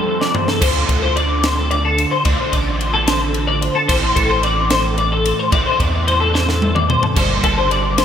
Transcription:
Already playing: F2 C3 F3 G3 A3 C4 E4 A4
0.08 F2
0.21 D5, snare
0.34 E2 C5, floor tom
0.48 A4, snare
0.60 D2 D3 A3 D4 F4 C5, kick, crash
0.89 D2 A4, kick, ride
1.02 C5
1.16 D5, ride
1.44 C5, snare, ride
1.57 A4
1.71 D5, ride
1.85 A4
1.98 ride
2.11 C5
2.25 D2 D3 A3 D4 F4 D5, kick, ride
2.39 C5
2.52 A1 D5, kick, ride
2.80 C5, ride
2.94 A4
3.07 C5, snare, ride
3.21 A4
3.34 ride
3.48 D5
3.61 C5, ride
3.75 A4
3.88 A1 A2 E3 A3 C4 E4 C5, kick, crash
4.16 A1 A4, kick, ride
4.30 C5
4.43 D5, ride
4.70 C5, snare, ride
4.85 A4
4.98 D5, ride
5.12 A4
5.25 ride
5.39 C5
5.51 A1 A2 E3 A3 C4 E4 D5, kick, ride
5.66 C5
5.80 E2 D5, kick, ride
6.08 C5, ride
6.20 A4
6.34 C5, snare
6.49 A4, snare
6.62 high tom
6.75 D5, mid tom
6.90 C5, mid tom
7.03 A4, floor tom
7.15 G1 G2 D3 G3 A#3 D4 C5, kick, crash
7.44 G1 A4, kick, ride
7.58 C5
7.71 D5, ride
7.98 C5, snare, ride

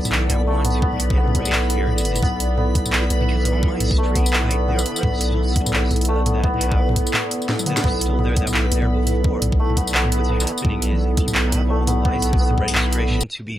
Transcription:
Already playing: B1 A3 B3 E4 A4 B4 D5
0.05 mid tom, tambourine
0.12 clap
0.30 B1, closed hi-hat, mid tom
0.33 mid tom
0.36 mid tom
0.47 A3
0.65 B3, closed hi-hat, mid tom
0.82 B1 B3, kick
0.93 mid tom
1.00 closed hi-hat
1.10 kick
1.17 B3
1.28 mid tom
1.35 B1, kick, closed hi-hat
1.45 tambourine
1.52 clap, mid tom
1.70 closed hi-hat
1.87 mid tom
1.98 tambourine
2.05 closed hi-hat
2.15 mid tom, tambourine
2.22 B1 B3, kick, mid tom
2.40 closed hi-hat
2.58 B3, mid tom
2.75 B1, kick, closed hi-hat
2.86 mid tom, tambourine
2.93 clap
3.10 B1, closed hi-hat
3.21 mid tom
3.45 closed hi-hat, mid tom
3.63 B1, kick
3.80 closed hi-hat, mid tom
3.91 kick
3.98 A3
4.15 B1 B3, kick, closed hi-hat
4.26 tambourine
4.33 B3, clap
4.44 mid tom
4.51 closed hi-hat
4.68 B3, mid tom
4.79 tambourine
4.86 closed hi-hat
4.96 tambourine
5.03 B1, kick, mid tom
5.21 closed hi-hat
5.31 mid tom
5.56 B1, kick, closed hi-hat
5.66 mid tom, tambourine
5.73 clap
5.91 B1, closed hi-hat, mid tom
5.96 closed hi-hat
6.01 closed hi-hat
6.05 A3, closed hi-hat
6.26 B3, closed hi-hat, mid tom
6.44 B1 B3, kick
6.54 mid tom
6.61 closed hi-hat
6.72 kick
6.79 B3
6.89 mid tom
6.96 kick, closed hi-hat
7.07 tambourine
7.14 clap, mid tom
7.31 closed hi-hat
7.42 tambourine
7.49 snare, mid tom
7.59 high tom, tambourine
7.66 B3, closed hi-hat, mid tom
7.77 snare, mid tom, tambourine
7.84 B1 B3 B4, kick, mid tom
8.01 closed hi-hat
8.19 B3, mid tom
8.37 B1, kick, closed hi-hat
8.47 mid tom, tambourine
8.54 clap
8.72 B1, closed hi-hat
8.82 mid tom
9.07 closed hi-hat, mid tom
9.24 B1, kick
9.42 closed hi-hat, mid tom
9.52 kick
9.59 A3
9.70 mid tom
9.77 B1 B3, kick, closed hi-hat
9.87 tambourine
9.94 B3, clap
10.05 mid tom
10.12 closed hi-hat
10.29 B3, mid tom
10.40 tambourine
10.47 closed hi-hat
10.58 tambourine
10.65 B1, kick, mid tom
10.82 closed hi-hat
10.93 mid tom
11.17 B1, kick, closed hi-hat
11.28 mid tom, tambourine
11.35 clap
11.52 B1, closed hi-hat, mid tom
11.70 A3
11.87 B3, closed hi-hat, mid tom
12.05 B1 B3, kick
12.15 mid tom
12.22 closed hi-hat
12.33 kick
12.40 B3
12.50 mid tom
12.58 B1, kick
12.68 tambourine
12.75 clap, mid tom
12.93 closed hi-hat
13.10 mid tom

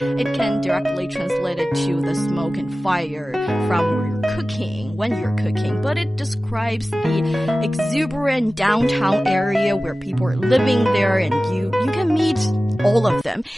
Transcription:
Already playing: C#3 B4
0.26 C#5
0.39 C#4 E5
0.69 D#5
0.85 D#5
1.16 C#5
1.30 B4
1.59 A#4
1.71 C#3
2.04 G#4
2.17 G#3
3.34 F#4
3.48 G#2 B3 D#4 F#4 G#4
3.79 B4
3.92 B3
4.23 D#5
5.11 D#4 F#4
5.24 G#2
5.55 F#4
5.69 G#3
6.93 G#4
7.04 D#3 A#3 E4 A#4
7.34 C#5
7.48 A#3 E5
7.79 D#5
8.68 A#4
8.80 C#3 B4
9.12 D#5
9.26 C#4 F#5
9.55 E5
10.13 B2
10.43 A#2 F#4
10.57 G#2 G#3 B3 D#4 G#4
10.86 B4
11.02 G#3
11.31 A#4
11.73 B4
11.88 G#4
12.10 F4
12.19 F#4
12.35 G#2
12.79 B2 C#5
13.09 C#3 B4

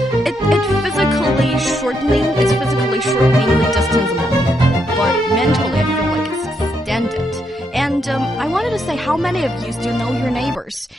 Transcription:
Already playing: C5
0.11 A#1 A#2 A#4
0.39 G#1 G#2 G#4
0.67 G1 G2 G4
0.95 D2 D4
1.24 C2 C3 D#4 C5 D#5 G5
1.37 C3 D#5
1.51 C2 C3 D#5 G5
1.65 C3 C5 D#5
1.94 C3 D#5 G5
2.07 C2 C3 G#4 C5 D#5
2.22 C3 D#5
2.36 B1 B2 G4 B4 D5
2.49 B2 D5
2.64 B1 B2 G4 D5 G5
2.77 B2 B4 D5
3.06 C3 D#5 G5
3.19 C2 C3 C5 D#5
3.33 C3 D#5
3.47 D#2 A#4 D#5 G5
3.61 D#2 D#5
3.76 D#2 D#5 G5
3.89 D#2 A#4 D#5
4.04 A#5
4.18 E2 C#5 G5
4.31 E1 E2 C#5
4.45 E2 C#5 E5
4.59 F1 F2 C5 F5 A5
4.73 F2 F5
4.87 F1 F2 A#4 F5 A5
5.02 F2 C5 F5
5.16 A4
5.30 F2 F5 A5
5.43 F1 F2 C4 C5 F5
5.58 F2 F5
5.71 G1 G2 D#4 A#4 D#5 A#5
5.87 G2 D#5
6.01 G1 G2 D#5 G5
6.15 G2 A#4 D#5
6.31 F4
6.43 D#2 D#5 G5
6.58 D#2 G4 A#4 D#5
6.73 D#2 D#5
6.87 F1 F2 A4 C5 F5
7.02 F2 C5
7.16 F1 F2 C5 F5
7.30 F2 A4 C5
7.59 F2 C5 F5
7.74 F1 F2 A4 C5
7.88 F2 C5
8.03 A#1 A#2 D3 A#3 F4 A#4 G5
8.18 F3 D4 D5
8.32 D3 A#3 F4 A#4
8.46 F3 D4 D5 F5
8.60 F1 F2 D#3 C4 D#4 A4 D#5
8.75 F3 A3 F4 C5
8.91 D#3 C4 D#4 A4
9.04 F3 A3 F4 C5
9.18 A#1 A#2 F3 D4 A#4 D5
9.32 D3 A#3 F4 D5 D#5
9.46 F3 D4 A#4 F5
9.60 D3 A#3 F4 D5 D#5
9.74 F3 D4 A#4 F5
9.89 D3 A#3 F4 D5
10.03 F3 D4 A#4
10.18 D3 A#3 F4 D5
10.31 C2 C3 D#3 C4 G4 A5
10.46 G3 D#4 C5

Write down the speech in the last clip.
it, it physically shortening, it's physically shortening the distance among people, but mentally I feel like it's extended. And um, I wanted to say, how many of you still know your neighbors?